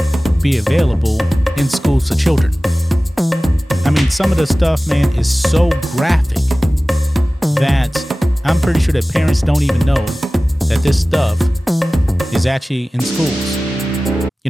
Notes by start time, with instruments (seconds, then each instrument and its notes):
0.00 log drum bass D2
0.13 low bongo, shaker
0.25 log drum bass E2, kick, low conga, shaker
0.40 shaker
0.52 open hi-hat, shaker
0.67 log drum bass E2, cross-stick, shaker
0.79 kick, high bongo, shaker
0.93 log drum bass D2
1.06 open hi-hat, shaker
1.20 log drum bass E2, cross-stick, shaker
1.31 kick, low conga, shaker
1.46 cross-stick, shaker
1.58 open hi-hat, low conga, shaker
1.73 low bongo, shaker
1.85 log drum bass D2, kick, high bongo, shaker
1.99 shaker
2.11 log drum bass D2, open hi-hat, shaker
2.26 low bongo, shaker
2.38 log drum bass E2, kick, low conga, shaker
2.52 shaker
2.64 log drum bass E2, cross-stick, open hi-hat, shaker
2.79 shaker
2.91 kick, high bongo, shaker
3.05 shaker
3.17 log drum bass E3, open hi-hat, shaker
3.32 cross-stick, shaker
3.44 log drum bass E2, kick, low conga, shaker
3.59 shaker
3.70 log drum bass F2, cross-stick, open hi-hat, low conga, shaker
3.85 log drum bass E2, low bongo, shaker
3.97 log drum bass D2, kick, clap, high bongo, shaker
4.12 shaker
4.24 log drum bass D2, cross-stick, open hi-hat, shaker
4.38 low bongo, shaker
4.50 log drum bass D2, kick, low conga, shaker
4.65 shaker
4.77 open hi-hat, shaker
4.91 log drum bass D2, cross-stick, shaker
5.03 kick, high bongo, shaker
5.18 log drum bass C2
5.30 open hi-hat, shaker
5.44 log drum bass D2, cross-stick, shaker
5.56 kick, low conga, shaker
5.71 cross-stick, shaker
5.83 open hi-hat, low conga, shaker
5.98 low bongo, shaker
6.09 log drum bass C2, kick, high bongo, shaker
6.24 shaker
6.36 log drum bass C2, open hi-hat, shaker
6.50 low bongo, shaker
6.62 log drum bass D2, kick, low conga, shaker
6.77 shaker
6.89 log drum bass D2, cross-stick, open hi-hat, shaker
7.04 shaker
7.16 kick, high bongo, shaker
7.42 log drum bass D3, open hi-hat, shaker
7.57 cross-stick, shaker
7.68 kick, low conga, shaker
7.83 shaker
7.95 cross-stick, open hi-hat, low conga, shaker
8.10 low bongo, shaker
8.22 kick, high bongo, shaker
8.36 shaker
8.48 log drum bass D2, cross-stick, open hi-hat, shaker
8.63 low bongo, shaker
8.75 log drum bass E2, kick, low conga, shaker
8.89 shaker
9.01 open hi-hat, shaker
9.16 log drum bass E2, cross-stick, shaker
9.28 kick, high bongo, shaker
9.43 log drum bass D2
9.55 open hi-hat, shaker
9.69 log drum bass E2, cross-stick, shaker
9.81 kick, low conga, shaker
9.96 cross-stick, shaker
10.07 open hi-hat, low conga, shaker
10.22 low bongo, shaker
10.34 log drum bass D2, kick, high bongo, shaker
10.49 shaker
10.61 log drum bass D2, open hi-hat, shaker
10.75 low bongo, shaker
10.87 log drum bass E2, kick, low conga, shaker
11.02 shaker
11.14 log drum bass E2, cross-stick, open hi-hat, shaker
11.29 shaker
11.41 kick, high bongo, shaker
11.55 shaker
11.67 log drum bass E3, open hi-hat, shaker
11.82 cross-stick, shaker
11.93 log drum bass E2, kick, low conga, shaker
12.08 log drum bass F2, shaker
12.20 cross-stick, open hi-hat, low conga, shaker
12.35 log drum bass E2, low bongo, shaker
12.99 analog synth pad D2 C3 G3 E4, grand piano F#3 C4 D4 E4 A4, downlifter, shaker
13.05 grand piano G3
13.14 shaker
13.26 shaker
13.41 shaker
13.53 shaker
13.80 shaker
13.94 shaker
14.05 grand piano G3 C4 D4 E4 G#4, shaker
14.14 grand piano A4
14.21 shaker